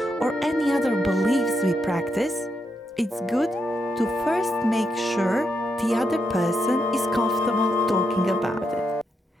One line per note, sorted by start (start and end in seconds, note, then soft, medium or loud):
0.00 0.21 F2 medium
0.00 0.22 F4 medium
0.00 0.19 A4 medium
0.00 0.20 A4 medium
0.20 2.77 A#2 medium
0.20 2.64 D4 medium
0.20 2.59 A#4 medium
0.20 2.60 A#4 medium
0.20 1.04 D5 medium
1.18 1.67 F5 medium
1.66 2.12 D#5 medium
2.13 2.66 D5 medium
2.64 3.13 C5 medium
3.11 3.94 A#2 medium
3.11 3.61 F5 medium
3.59 4.50 A#3 medium
3.59 4.50 F4 medium
3.59 4.50 D5 medium
3.59 4.99 A5 loud
4.06 4.87 A#2 medium
4.51 5.42 A#3 medium
4.51 5.42 F4 medium
4.51 5.42 D5 medium
4.98 5.78 A#2 medium
4.98 5.89 A#5 medium
5.44 5.89 A#3 medium
5.44 5.88 F4 medium
5.44 5.89 D5 medium
5.89 6.69 A#2 medium
5.89 6.34 A3 medium
5.89 6.33 F4 medium
5.89 6.34 D#5 medium
5.89 8.36 C6 loud
6.34 7.24 A3 medium
6.34 7.24 F4 medium
6.34 7.25 D#5 medium
6.80 7.61 A#2 medium
7.26 8.15 A3 medium
7.26 8.15 F4 medium
7.26 8.15 D#5 medium
7.71 8.51 A#2 medium
8.16 8.61 A3 medium
8.16 8.61 F4 medium
8.16 8.61 D#5 medium
8.62 9.01 D3 medium
8.62 9.01 F5 loud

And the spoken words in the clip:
or any other beliefs we practice, it's good to first make sure the other person is comfortable talking about it.